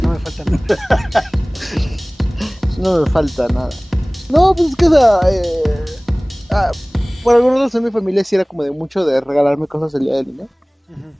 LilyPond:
\new DrumStaff \with { instrumentName = "Drums" } \drummode { \time 4/4 \tempo 4 = 139 <hh bd>16 hh16 hho16 hh16 <hh bd>16 hh16 hho16 hh16 <hh bd>16 hh16 hho16 hh16 <hh bd>16 hh16 hho16 hh16 | <hh bd>16 hh16 hho16 hh16 <hh bd>16 hh16 hho16 hh16 <hh bd>16 hh16 hho16 hh16 <hh bd>16 hh16 hho16 hh16 | <hh bd>16 hh16 hho16 hh16 <hh bd>16 hh16 hho16 hh16 <hh bd>16 hh16 hho16 hh16 <hh bd>16 hh16 hho16 hh16 | <hh bd>16 hh16 hho16 hh16 <hh bd>16 hh16 hho16 hh16 <hh bd>16 hh16 hho16 hh16 <hh bd>16 hh16 hho16 hh16 |
<cymc bd>4 r4 r4 r4 | r4 r4 r4 r4 | }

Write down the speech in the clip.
no me falta nada. No me falta nada. No, pues es que, o sea, eh, ah, por alguna razón mi familia sí era como de mucho de regalarme cosas el día del niño.